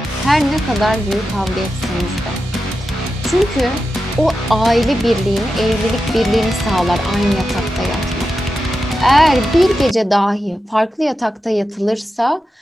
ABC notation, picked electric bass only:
X:1
M:4/4
L:1/8
Q:1/4=169
K:Bm
V:1 name="Picked electric bass" clef=bass
B,,,, B,,,, z F,,, B,,,, B,,,, F,,, B,,,, | B,,,, B,,,, D,,, F,,, B,,,, B,,,, F,,, B,,,, | B,,,, B,,,, D,,, F,,, B,,,, B,,,, F,,, B,,,, | B,,,, B,,,, D,,, F,,, B,,,, B,,,, D,,, E,,, |
E,,, E,,, E,,, E,,, E,,, E,,, E,,, E,,, | E,,, E,,, E,,, E,,, E,,, E,,, E,,, E,,, | B,,,, B,,,, B,,,, B,,,, B,,,, B,,,, B,,,, B,,,, |]